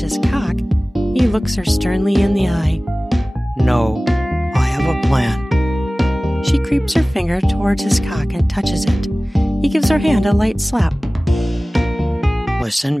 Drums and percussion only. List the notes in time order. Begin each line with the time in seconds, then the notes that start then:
0.23 kick, snare
0.71 kick
1.19 kick, snare
1.67 kick
2.15 kick, snare
2.63 kick
3.11 kick, snare
3.59 kick
4.07 kick, snare
4.55 kick
5.03 kick, snare
5.51 kick
5.99 kick, snare
6.47 kick
6.95 kick, snare
7.43 kick
7.91 kick, snare
8.40 kick
8.87 kick, snare
9.35 kick
9.83 kick, snare
10.31 kick
10.79 kick, high tom
10.91 mid tom
11.03 mid tom
11.15 floor tom
11.27 kick, crash
11.75 kick, snare
12.23 kick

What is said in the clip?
his cock, he looks her sternly in the eye. No, I have a plan. She creeps her finger towards his cock and touches it. He gives her hand a light slap. Listen,